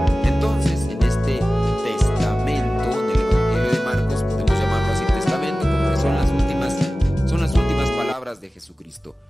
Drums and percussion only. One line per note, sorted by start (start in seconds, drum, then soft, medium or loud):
0.07 kick medium
0.07 closed hi-hat soft
0.24 kick medium
0.24 closed hi-hat medium
0.47 closed hi-hat soft
0.62 snare loud
0.62 closed hi-hat medium
0.85 snare soft
0.85 closed hi-hat soft
1.01 kick loud
1.01 open hi-hat soft
1.23 closed hi-hat medium
1.41 closed hi-hat medium
1.63 snare soft
1.63 closed hi-hat soft
1.78 closed hi-hat medium
1.99 kick loud
1.99 closed hi-hat soft
2.16 closed hi-hat medium
2.20 snare loud
2.39 closed hi-hat soft
2.55 closed hi-hat medium
2.79 closed hi-hat soft
2.91 closed hi-hat medium
3.15 kick medium
3.15 closed hi-hat soft
3.31 kick medium
3.31 closed hi-hat medium
3.54 closed hi-hat soft
3.69 snare loud
3.69 closed hi-hat medium
3.92 snare soft
3.92 closed hi-hat medium
4.10 closed hi-hat medium
4.30 closed hi-hat medium
4.47 kick loud
4.47 closed hi-hat medium
4.70 snare soft
4.70 closed hi-hat soft
4.85 closed hi-hat medium
5.07 kick loud
5.07 closed hi-hat soft
5.23 closed hi-hat loud
5.27 snare loud
5.47 closed hi-hat soft
5.62 closed hi-hat medium
5.86 closed hi-hat soft
5.99 closed hi-hat medium
6.23 kick medium
6.23 closed hi-hat soft
6.39 kick medium
6.39 closed hi-hat medium
6.62 closed hi-hat soft
6.77 snare loud
6.77 closed hi-hat medium
7.00 kick medium
7.00 snare soft
7.00 closed hi-hat medium
7.17 closed hi-hat medium
7.38 closed hi-hat medium
7.55 kick loud
7.55 closed hi-hat medium
7.77 closed hi-hat soft
7.92 closed hi-hat medium